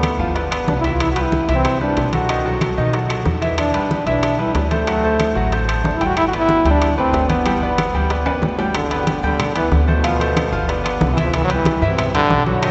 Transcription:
Already playing: upright bass D2, grand piano A3 A4 D5, trombone B3
0.03 high bongo, high conga, high timbale, claves
0.19 upright bass G1, grand piano F3 F4 F5, high bongo, high conga
0.35 grand piano B3 B4 D5, high bongo, high conga, high timbale
0.51 grand piano B3 B4 D5, high conga, high timbale, claves
0.68 upright bass C2, trombone D4, high bongo, low bongo, high conga, low timbale
0.79 trombone E4
0.84 grand piano E3 E4 E5, trombone G4, high bongo, high conga, high timbale
0.91 trombone F4
1.00 trombone E4, high bongo, high conga, high timbale, claves
1.12 trombone F#4
1.16 grand piano G3 G4 B4, high bongo, high conga, high timbale
1.23 trombone E4
1.32 high bongo, high conga
1.48 upright bass C2, grand piano E3 E4 E5, high bongo, high conga, high timbale
1.55 trombone C4
1.65 high bongo, high conga, high timbale, claves
1.80 grand piano G3 G4 B4, trombone D4, high bongo, high conga
1.97 upright bass B1, high bongo, low bongo, high conga, high timbale, low timbale
2.13 grand piano F#3 F#4 A4, trombone F#4, high conga, high timbale
2.29 grand piano D#3 D#4 D#5, high bongo, high conga, high timbale, claves
2.45 grand piano F#3 F#4 A4, high bongo, high conga
2.61 high bongo, high conga, high timbale, claves
2.77 upright bass B2, grand piano D#3 D#4 D#5, high bongo, high conga
2.93 grand piano F#3 F#4 A4, high bongo, high conga, high timbale
3.09 grand piano F#3 F#4 A4, high conga, high timbale, claves
3.25 upright bass E2, high bongo, low bongo, high conga
3.41 grand piano E3 E4 E5, high bongo, high conga, high timbale
3.58 trombone D4, high bongo, high conga, high timbale, claves
3.74 grand piano G3 G4 B4, high bongo, high conga, high timbale
3.91 trombone D4, high bongo, high conga
4.06 upright bass B1, grand piano E3 E4 E5, trombone D4, high bongo, high conga, high timbale
4.23 high bongo, high conga, high timbale, claves
4.38 grand piano G3 G4 B4, trombone E4, high bongo, high conga
4.54 upright bass D2, trombone D4, high bongo, low bongo, high conga, high timbale, low timbale
4.71 grand piano A3 A4 C5, trombone A3, high conga, high timbale
4.87 grand piano F#3 F#4 F#5, high bongo, high conga, high timbale, claves
5.04 grand piano A3 A4 C5, high bongo, high conga
5.20 high bongo, high conga, high timbale, claves
5.35 upright bass A1, grand piano F#3 F#4 F#5, high bongo, high conga
5.52 grand piano A3 A4 C5, high bongo, high conga, high timbale
5.68 grand piano A3 A4 C5, high conga, high timbale, claves
5.84 upright bass G1, trombone D4, high bongo, low bongo, high conga
5.96 trombone E4
6.01 grand piano G3 G4 G5, high bongo, high conga, high timbale
6.06 trombone F#4
6.17 trombone E4, high bongo, high conga, high timbale, claves
6.28 trombone F#4
6.33 grand piano B3 B4 D5, high bongo, high conga, high timbale
6.38 trombone E4
6.49 high bongo, high conga
6.65 upright bass D2, grand piano G3 G4 G5, high bongo, high conga, high timbale
6.70 trombone D4
6.82 high bongo, high conga, high timbale, claves
6.97 grand piano A3 B4 D5, trombone C4, high bongo, high conga
7.13 upright bass G1, high bongo, low bongo, high conga, high timbale, low timbale
7.29 grand piano B3 B4 D5, trombone B3, high conga, high timbale
7.46 grand piano G3 G4 G5, high bongo, high conga, high timbale, claves
7.62 grand piano B3 B4 D5, high bongo, high conga
7.78 high bongo, high conga, high timbale, claves
7.94 upright bass D2, grand piano G3 G4 G5, high bongo, high conga
8.10 grand piano B3 B4 D5, high bongo, high conga, high timbale
8.26 grand piano B3 B4 D5, high conga, high timbale, claves
8.42 upright bass G1, high bongo, low bongo, high conga, low timbale
8.59 grand piano G3 G4 G5, high bongo, high conga, low timbale
8.74 trombone D3, high bongo, high conga, high timbale, claves
8.90 grand piano B3 B4 D5, high conga, high timbale
9.07 trombone D3, high bongo, high conga, high timbale
9.23 upright bass D2, trombone D3, grand piano G3 G4 G5, high conga
9.40 high bongo, high conga, low conga, high timbale, claves
9.55 trombone E3, grand piano B3 B4 D5, high conga, high timbale
9.71 upright bass D2, trombone D3, high bongo, low bongo, high conga
9.87 trombone B2, grand piano A3 A4 C5, high conga
10.03 grand piano F3 F4 F5, high bongo, high conga, high timbale, claves
10.20 grand piano A3 A4 C5, high bongo, high conga, high timbale
10.37 high bongo, high conga, high timbale, claves
10.52 upright bass G1, grand piano F3 F4 F5, high bongo, high conga
10.68 grand piano B3 B4 D5, high bongo, high conga, high timbale
10.84 grand piano B3 B4 D5, high conga, high timbale, claves
11.01 upright bass C2, trombone D3, high bongo, low bongo, high conga
11.12 trombone E3
11.17 grand piano E3 E4 E5, high bongo, high conga, high timbale
11.24 trombone F3
11.33 trombone E3, high bongo, high conga, high timbale, claves
11.44 trombone F#3
11.49 grand piano G3 G4 B4, high conga, high timbale
11.55 trombone E3
11.65 high bongo, high conga, high timbale
11.82 upright bass G2, grand piano E3 E4 E5, high conga
11.87 trombone C3
11.98 high bongo, high conga, low conga, high timbale, claves
12.14 trombone D3, grand piano G3 G4 B4, high conga, low conga, high timbale
12.30 upright bass B1, high bongo, low bongo, high conga
12.46 trombone F#3, grand piano F#3 F#4 A4, high conga
12.62 grand piano D#3 D#4 D#5, high bongo, high conga, high timbale, claves

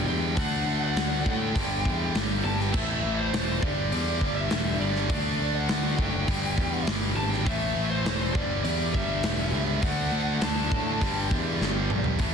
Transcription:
Already playing: distorted electric guitar G2 D3 G3
0.07 picked electric bass E2, distorted electric guitar G2 D3 G3, lead electric guitar G5
0.37 picked electric bass D2, distorted electric guitar D3 A3 D4, lead electric guitar F#5, kick, open hi-hat
0.66 picked electric bass D2
0.84 lead electric guitar F#5
0.96 picked electric bass D2, snare, open hi-hat
1.26 picked electric bass A2, kick
1.30 lead electric guitar G5
1.56 picked electric bass G1, distorted electric guitar G2 D3 G3, kick, open hi-hat
1.85 picked electric bass E2, kick
2.15 picked electric bass G1, snare, open hi-hat
2.44 picked electric bass G1, lead electric guitar A5
2.58 lead electric guitar G5, snare
2.72 picked electric bass A1, distorted electric guitar A2 E3, lead electric guitar E5, kick, crash
2.77 distorted electric guitar A3
3.03 picked electric bass A1
3.19 lead electric guitar C5
3.33 picked electric bass E1, snare, open hi-hat
3.62 picked electric bass G1, distorted electric guitar G2 D3 G3, lead electric guitar D5, kick
3.92 picked electric bass E2, lead electric guitar D5, open hi-hat
4.21 picked electric bass G1, kick
4.36 lead electric guitar E5
4.51 picked electric bass E1, snare, open hi-hat
4.80 picked electric bass G1, distorted electric guitar G2 D3 G3, lead electric guitar D5
4.95 snare
5.09 picked electric bass D2, distorted electric guitar D3 A3 D4, lead electric guitar D5, kick, open hi-hat
5.41 picked electric bass D2
5.55 lead electric guitar F#5
5.69 picked electric bass D2, snare, open hi-hat
5.98 picked electric bass F#1, lead electric guitar G5, kick
6.28 picked electric bass G1, distorted electric guitar G2 D3 G3, kick, open hi-hat
6.58 picked electric bass E2, kick
6.87 picked electric bass G1, snare, open hi-hat
7.16 picked electric bass G#1, lead electric guitar A5
7.30 lead electric guitar G5, snare
7.46 picked electric bass A1, distorted electric guitar A2 E3 A3, lead electric guitar E5, kick, open hi-hat
7.75 picked electric bass A1
7.90 lead electric guitar C5
8.05 picked electric bass E1, snare, open hi-hat
8.35 picked electric bass G1, distorted electric guitar G2 D3 G3, lead electric guitar D5, kick
8.64 picked electric bass E2, lead electric guitar D5, open hi-hat
8.94 picked electric bass G1, lead electric guitar E5, kick
9.23 picked electric bass E1, snare, open hi-hat
9.52 picked electric bass C#2, distorted electric guitar D3 G3
9.57 distorted electric guitar G2
9.82 picked electric bass D2, distorted electric guitar D3 A3 D4, lead electric guitar F#5, kick, open hi-hat
10.12 picked electric bass D2
10.41 picked electric bass D2, lead electric guitar A5, snare, open hi-hat
10.72 picked electric bass A2, kick
11.01 picked electric bass G1, distorted electric guitar G2 D3 G3, kick, open hi-hat
11.31 picked electric bass E2, kick
11.61 picked electric bass G1, snare
11.90 picked electric bass B1, mid tom
12.04 floor tom
12.19 picked electric bass A1, distorted electric guitar A2 E3 A3, kick, open hi-hat

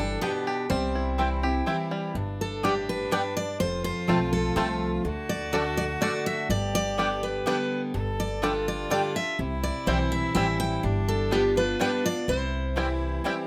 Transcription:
Already playing: upright bass G1, steel-string acoustic guitar E3 G3 A4, five-string banjo G3 G4, fiddle D4
0.00 five-string banjo D4
0.21 steel-string acoustic guitar B2 G4, mandolin B3 F4 B4 G5, five-string banjo B3
0.47 five-string banjo G4
0.69 upright bass C2, steel-string acoustic guitar C3 C5, five-string banjo G3, fiddle C4
0.95 five-string banjo E4
1.18 steel-string acoustic guitar E3 G3 C4 E4, mandolin C4 E4 C5 G5, five-string banjo C4, fiddle E4
1.43 steel-string acoustic guitar C4 E4, five-string banjo G4
1.66 steel-string acoustic guitar E3 G3 C4 E4, mandolin C4 E4 C5 G5, five-string banjo E4, fiddle G4
1.91 five-string banjo G3
2.15 upright bass G1, steel-string acoustic guitar G2, fiddle D4
2.41 steel-string acoustic guitar A4
2.63 steel-string acoustic guitar A2 G4, five-string banjo G3 B3 D4, mandolin B3 G4 D5 G5
2.89 steel-string acoustic guitar B4
3.11 steel-string acoustic guitar G2 B4, five-string banjo G3 B3 D4, mandolin B3 G4 D5 G5
3.37 steel-string acoustic guitar D5
3.60 upright bass F1, steel-string acoustic guitar F2 C5, fiddle F4
3.84 steel-string acoustic guitar C5
4.07 upright bass B1, steel-string acoustic guitar F3 A3 C4 F4, five-string banjo A3 C4 F4, mandolin C4 F4 C5 A5
4.33 steel-string acoustic guitar A4
4.56 upright bass C2, steel-string acoustic guitar F3 A3 C4 F4 A4, five-string banjo A3 C4 F4, mandolin C4 F4 C5 A5
5.05 upright bass D2, steel-string acoustic guitar D3, fiddle F#4
5.29 steel-string acoustic guitar D5
5.52 steel-string acoustic guitar D3 A3 D4 F#4 A4, mandolin A3 F#4 D5 A5, five-string banjo A3 D4
5.77 steel-string acoustic guitar D5
6.01 steel-string acoustic guitar D3 A3 D4 F#4 D5, mandolin A3 F#4 D5 A5, five-string banjo A3 D4
6.26 steel-string acoustic guitar E5
6.49 upright bass G1, steel-string acoustic guitar G2 D5, fiddle G4
6.75 steel-string acoustic guitar D5
6.98 steel-string acoustic guitar D3 G3 B3 G4, five-string banjo G3 B3 D4, mandolin B3 G4 D5 G5
7.23 steel-string acoustic guitar B4
7.46 steel-string acoustic guitar D3 G3 B3 G4 B4, five-string banjo G3 B3 D4, mandolin B3 G4 D5 G5
7.94 upright bass G1, steel-string acoustic guitar G2, fiddle A4
8.20 steel-string acoustic guitar D5
8.42 steel-string acoustic guitar D3 G3 D4 G4 A4, five-string banjo G3 D4, mandolin A3 G4 D5 G5, fiddle F4
8.68 steel-string acoustic guitar D5
8.90 steel-string acoustic guitar D3 G3 D4 G4 D5, five-string banjo G3 D4, mandolin A3 G4 D5 G5
9.15 steel-string acoustic guitar D4 G4 E5
9.39 upright bass C2, steel-string acoustic guitar C3, fiddle E4
9.63 steel-string acoustic guitar D5
9.86 upright bass B1, steel-string acoustic guitar E3 G3 C4 E4 C5, five-string banjo G3 C4 E4, mandolin C4 E4 C5 G5
10.12 steel-string acoustic guitar E5
10.35 upright bass A1, steel-string acoustic guitar E3 G3 C4 E4 E5, five-string banjo G3 C4 E4, mandolin C4 E4 C5 G5
10.60 steel-string acoustic guitar G5
10.83 upright bass G1, steel-string acoustic guitar G3, fiddle D4
11.08 steel-string acoustic guitar A4
11.31 steel-string acoustic guitar G3 B3 F4 G4, five-string banjo G3 B3 D4, mandolin B3 F4 B4 G5
11.56 steel-string acoustic guitar B3 F4 B4
11.79 steel-string acoustic guitar G3 B3 F4 B4, five-string banjo G3 B3 D4, mandolin B3 F4 B4 G5, fiddle D4
12.04 steel-string acoustic guitar B3 F4 D5
12.28 upright bass C2, steel-string acoustic guitar C3 C5, fiddle E4
12.76 steel-string acoustic guitar E3 G3 C4 E4, five-string banjo G3 C4 E4, mandolin C4 E4 C5 G5, fiddle E4
13.24 steel-string acoustic guitar E3 G3 C4 E4, five-string banjo G3 C4 E4, mandolin C4 E4 C5 G5, fiddle G4

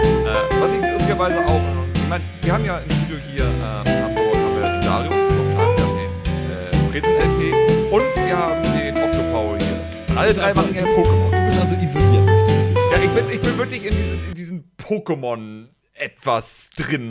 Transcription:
Already playing: upright bass C2, hollow-body jazz guitar A4
0.03 steel-string acoustic guitar C3 E3 G3 C4 E4 A4, kick, snare, hi-hat pedal, ride
0.34 hollow-body jazz guitar C5, ride
0.51 upright bass D2, steel-string acoustic guitar D3 F3 C4 D4 A4, hollow-body jazz guitar G4, kick, ride
0.83 hollow-body jazz guitar F4
0.99 steel-string acoustic guitar D3 F3 C4 D4 A4, kick, snare, hi-hat pedal, ride
1.30 hollow-body jazz guitar F4
1.47 upright bass F2, steel-string acoustic guitar F3 C4 F4 A4, kick, ride
1.95 steel-string acoustic guitar F3 C4 F4 A4, kick, snare, hi-hat pedal, ride
2.42 upright bass A#1, steel-string acoustic guitar D3 F3 A#3 D4 A4, kick, ride
2.90 steel-string acoustic guitar D3 F3 A#3 D4 A4, kick, snare, hi-hat pedal, ride
3.38 upright bass C2, steel-string acoustic guitar C3 G3 B3 E4 G4, kick, ride
3.85 steel-string acoustic guitar C3 G3 B3 E4 G4, hollow-body jazz guitar E4, kick, snare, hi-hat pedal, ride
4.16 hollow-body jazz guitar A4, ride
4.33 upright bass F2, steel-string acoustic guitar F3 C4 E4 A4, hollow-body jazz guitar G4, kick, ride
4.63 hollow-body jazz guitar F4, ride
4.82 steel-string acoustic guitar F3 C4 E4 A4, kick, snare, hi-hat pedal, ride
5.11 hollow-body jazz guitar G4, ride
5.29 upright bass G2, steel-string acoustic guitar D3 F3 B3 D4 G4, kick, ride
5.59 hollow-body jazz guitar B4
5.76 upright bass F2, steel-string acoustic guitar D3 F3 B3 D4 G4, kick, snare, hi-hat pedal, ride
6.25 upright bass E2, steel-string acoustic guitar D3 F3 B3 D4 G4, kick, ride
6.72 upright bass D2, steel-string acoustic guitar D3 F3 B3 D4 G4, kick, snare, hi-hat pedal, ride
7.03 hollow-body jazz guitar A4, ride
7.20 upright bass C2, steel-string acoustic guitar C3 E3 G3 C4 E4 A4, hollow-body jazz guitar G4, kick, ride
7.52 hollow-body jazz guitar A4
7.67 steel-string acoustic guitar C3 E3 G3 C4 E4 A4, kick, snare, hi-hat pedal, ride
7.99 hollow-body jazz guitar C5, ride
8.15 upright bass D2, steel-string acoustic guitar D3 A3 C4 F#4 A4, hollow-body jazz guitar F#4, kick, ride
8.48 hollow-body jazz guitar E4
8.63 steel-string acoustic guitar D3 A3 C4 F#4 A4, kick, snare, hi-hat pedal, ride
8.96 hollow-body jazz guitar E4, ride
9.12 upright bass E2, steel-string acoustic guitar E3 B3 D4 G#4, kick, ride
9.59 steel-string acoustic guitar E3 B3 D4 G#4, kick, snare, hi-hat pedal, ride
9.92 ride
10.08 upright bass E2, steel-string acoustic guitar E3 G3 C4 E4 A#4, kick, ride
10.55 steel-string acoustic guitar E3 G3 C4 E4 A#4, kick, snare, hi-hat pedal, ride
10.85 hollow-body jazz guitar A4
11.03 upright bass F#2, steel-string acoustic guitar C3 F#3 A3 D4 F#4, kick, ride
11.33 hollow-body jazz guitar F#4
11.49 steel-string acoustic guitar C3 F#3 A3 D4 F#4, kick, snare, hi-hat pedal, ride
11.96 steel-string acoustic guitar D3 F3 D4, hollow-body jazz guitar G4, kick
12.00 upright bass G2, steel-string acoustic guitar B3 G4, ride
12.27 hollow-body jazz guitar A4
12.47 steel-string acoustic guitar D3 F3 B3 D4 G4, kick, snare, hi-hat pedal, ride
12.76 hollow-body jazz guitar B4, ride
12.91 upright bass A2, steel-string acoustic guitar E3 G3 C4, hollow-body jazz guitar G4, kick
12.95 steel-string acoustic guitar E4 A4, ride
13.42 steel-string acoustic guitar E3 G3 C4 E4 A4, kick, snare, hi-hat pedal, ride
13.90 upright bass E2, steel-string acoustic guitar E3 G3 C4 E4 A4, kick, ride

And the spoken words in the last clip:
Äh, was ich lustigerweise auch, ich meine, wir haben ja im Studio hier ähm, in Hamburg haben wir den Dario, Zero of Time, wir haben den äh, Presen LP und wir haben den Octopower hier. Und alle drei machen ja Pokémon. Du bist also isoliert, möchtest du mir sagen. Ja, ich bin, ja? Ich bin wirklich in diesen, in diesen Pokémon etwas drin.